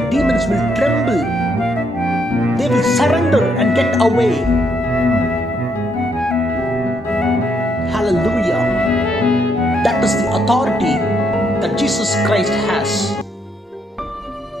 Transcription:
0.00 0.31 A#3 medium
0.00 0.92 D4 medium
0.00 0.13 G4 medium
0.00 1.89 A#4 medium
0.00 0.13 D5 medium
0.13 0.44 F2 medium
0.13 0.67 G4 medium
0.13 0.47 E5 medium
0.31 0.86 A#3 medium
0.49 0.80 A#2 medium
0.49 0.70 F5 medium
0.68 1.22 G4 medium
0.68 1.06 E5 medium
0.86 1.01 A#2 medium
0.86 1.39 A#3 medium
1.04 1.24 F5 medium
1.22 1.59 F2 medium
1.22 1.57 G4 medium
1.22 1.58 G5 medium
1.40 2.30 A#3 medium
1.58 1.88 A#2 medium
1.58 2.12 G4 medium
1.58 1.75 F5 medium
1.76 4.56 D4 medium
1.76 1.82 E5 medium
1.94 2.24 F2 medium
1.94 2.44 G5 medium
2.12 2.48 G4 medium
2.30 2.60 A#2 medium
2.30 2.91 A#3 medium
2.49 3.09 G4 medium
2.66 2.81 B2 medium
2.66 2.83 B4 medium
2.83 3.22 B3 medium
2.83 3.23 B4 medium
3.02 3.40 F#2 medium
3.02 4.28 G#4 medium
3.22 3.56 B3 medium
3.22 3.38 C#5 medium
3.38 3.69 B2 medium
3.38 5.44 B4 medium
3.38 3.56 D5 medium
3.56 3.92 B3 medium
3.56 4.07 E5 medium
3.75 4.05 F#2 medium
3.75 6.18 F#4 medium
3.92 4.46 B3 medium
4.11 4.41 B2 medium
4.11 4.22 F#5 medium
4.22 4.31 F#5 medium
4.28 4.83 G#4 medium
4.28 5.94 E5 medium
4.46 4.62 E2 medium
4.46 5.01 B3 medium
4.84 5.21 B2 medium
4.84 5.20 G#4 medium
5.02 5.93 B3 medium
5.20 5.51 E2 medium
5.20 5.75 G#4 medium
5.38 7.99 E4 medium
5.57 5.72 B2 medium
5.75 5.92 G#2 medium
5.75 6.12 G#4 medium
5.93 6.11 F#2 medium
5.93 6.30 B3 medium
5.93 6.12 F#5 medium
6.12 6.29 E2 medium
6.12 6.49 G#4 medium
6.12 6.33 G#5 medium
6.30 6.61 E2 medium
6.30 6.86 B3 medium
6.30 7.03 E5 medium
6.49 7.04 G#4 medium
6.67 6.98 B2 medium
6.86 7.23 B3 medium
7.03 7.42 E2 medium
7.03 7.41 G#4 medium
7.03 7.23 E5 medium
7.22 7.59 B3 medium
7.22 7.39 F#5 medium
7.40 7.55 B2 medium
7.40 7.95 G#4 medium
7.40 8.09 E5 medium
7.59 8.13 B3 medium
7.76 8.07 E2 medium
7.95 9.03 G#4 medium
8.13 8.43 E2 medium
8.13 8.86 B3 medium
8.13 9.27 E5 medium
8.49 8.79 B2 medium
8.49 8.66 E4 medium
8.49 10.54 B4 medium
8.67 8.87 F#4 medium
8.85 9.23 E2 medium
8.85 9.20 B3 medium
8.85 9.06 G#4 medium
9.03 9.39 G#4 medium
9.03 9.24 A4 medium
9.21 9.37 B2 medium
9.21 9.57 B3 medium
9.21 9.49 G#4 medium
9.39 9.75 G#4 medium
9.56 9.87 E2 medium
9.56 10.46 B3 medium
9.56 9.76 F#5 medium
9.74 10.10 G#4 medium
9.74 9.93 G#5 medium
9.92 10.23 C#2 loud
9.92 11.18 C#4 medium
9.92 10.37 E5 medium
10.10 10.64 G#4 medium
10.28 10.58 G#2 medium
10.46 10.82 B3 medium
10.62 11.02 C#2 medium
10.62 11.00 G#4 medium
10.62 10.80 E5 medium
10.81 13.21 B3 medium
10.81 10.99 F#5 medium
10.97 11.15 G#2 medium
10.97 11.55 G#4 medium
10.97 11.70 E5 medium
11.19 11.73 C#4 medium
11.36 11.66 C#2 medium
11.55 12.09 G#4 medium
11.71 12.03 C#2 medium
11.71 12.44 C#4 medium
11.71 13.13 E5 medium
12.08 12.39 G#2 medium
12.08 12.27 G#4 medium
12.08 12.62 G#4 medium
12.26 12.43 F#4 medium
12.43 12.83 C#2 medium
12.43 12.80 C#4 medium
12.43 12.64 G#4 medium
12.62 12.98 G#4 medium
12.62 12.80 A4 medium
12.81 12.97 G#2 medium
12.81 13.17 C#4 medium
12.81 12.98 G#4 medium
12.98 13.21 G#4 medium
13.18 13.21 C#2 medium
13.18 13.21 C#4 medium

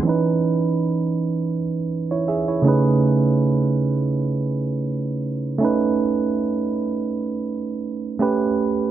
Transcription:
0.03 2.60 E3 medium
0.03 2.61 C#4 medium
0.07 1.52 D#4 medium
0.07 1.53 B4 medium
2.11 2.28 E4 medium
2.11 2.27 C#5 medium
2.28 2.47 G#4 medium
2.28 2.47 E5 medium
2.48 2.84 E4 medium
2.48 2.83 C#5 medium
2.62 5.56 C#3 medium
2.62 5.57 A3 medium
2.62 5.57 C#4 medium
2.62 5.58 D#4 medium
2.67 5.58 G#4 medium
2.67 5.59 B4 medium
5.58 8.15 A3 medium
5.58 8.16 C#4 medium
5.63 8.17 D#4 medium
5.63 8.18 B4 medium
8.19 8.90 A3 medium
8.19 8.90 C#4 medium
8.19 8.90 G4 medium
8.19 8.90 B4 medium

